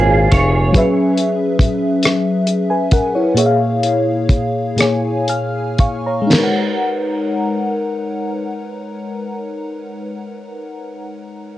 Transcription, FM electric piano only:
Already playing: A#2 A#3 G#4 C5 C#5 F5
0.72 F#3 C#4 G#4
0.76 B4 E5
2.70 B4 G#5
2.93 A#4 F#5
3.15 E4 C#5
3.35 A#2 A#3 G#4 C#5
3.40 E5
3.46 F5
4.76 A#2 A#3 G#4
4.80 C#5 G#5
5.29 G#5 F6
5.80 F5 C#6
6.06 C#5 A#5
6.21 G#3
6.27 D#4
6.32 A#4
6.38 B4
6.43 F#5

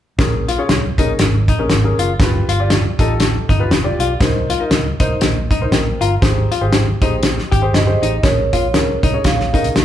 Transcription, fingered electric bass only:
0.19 A#1
0.69 C2
0.98 A#1
1.19 G#1
1.59 A#1
1.69 G#1
1.99 F#1
2.20 G1
2.48 G1
2.99 A1
3.49 G1
3.70 F1
3.99 B1
4.21 C2
4.71 C#2
5.00 C2
5.21 A#1
5.61 C2
5.71 A#1
6.01 G1
6.22 G#1
6.61 G#1
7.02 A#1
7.52 G#1
7.73 G1
8.02 A1
8.23 A#1
8.74 C#2
9.03 C2
9.25 A#1
9.64 C2
9.75 A#1

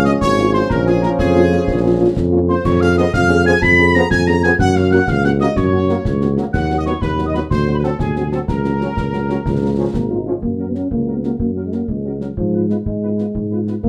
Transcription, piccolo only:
0.05 D#6
0.21 C#6
0.53 C6
0.69 A#5
0.86 G#5
1.02 A#5
1.18 G#5
2.49 C6
2.65 C#6
2.81 F6
2.98 D#6
3.14 F6
3.46 G#6
3.62 B6
3.95 A#6
4.11 G#6
4.27 A#6
4.43 G#6
4.60 F#6
4.76 F6
4.92 F#6
5.08 F6
5.25 F#6
5.40 D#6
5.57 C#6
6.53 F#6
6.78 D#6
6.86 C#6
7.01 B5
7.26 D#6
7.34 B5
7.50 C6
7.74 B5
7.83 A5
8.00 G#5
8.32 A5
8.48 A#5

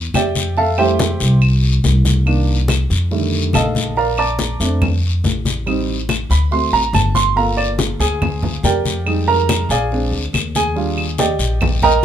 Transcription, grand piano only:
0.15 G4 D5 E5 G5
0.57 A4 E5 F5 A5
0.78 G3 A3 E4 G4 C5 E5 G5
2.26 D#3 A#3 D4
3.11 D3 D#3 G3 A3
3.55 A4 D#5 F5 A5
3.97 A#4 D5 F5 A#5
4.18 D5 A5 A#5 D6
4.60 A3 C4 D4
5.66 G3 C4 D#4
6.31 B5
6.51 A3 C4 F#4 C6
6.73 A#5
6.94 A5
7.15 C6
7.36 A#3 F4 A4 A#5
7.57 D5
8.00 G#4 G#5
8.65 G4 A#4 D5 G5
9.06 G3 G#3 D#4
9.28 A#4 A#5
9.71 G#4 D5 F5 G#5
9.91 G#3 C4 D4
10.56 G#4 G#5
10.76 G3 D4 F4
11.19 G4 D5 D#5 G5
11.83 A#4 D#5 G5 A#5

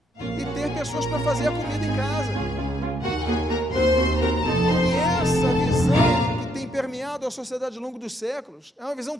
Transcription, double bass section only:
0.20 A#1
0.91 A#1
1.63 G#1
2.33 C#2
3.04 D#2
3.74 D#2
4.46 F1
5.20 F1
5.95 A#1

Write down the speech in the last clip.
e ter pessoas para fazer a comida em casa. E essa visão que tem permeado a sociedade ao longo dos séculos é uma visão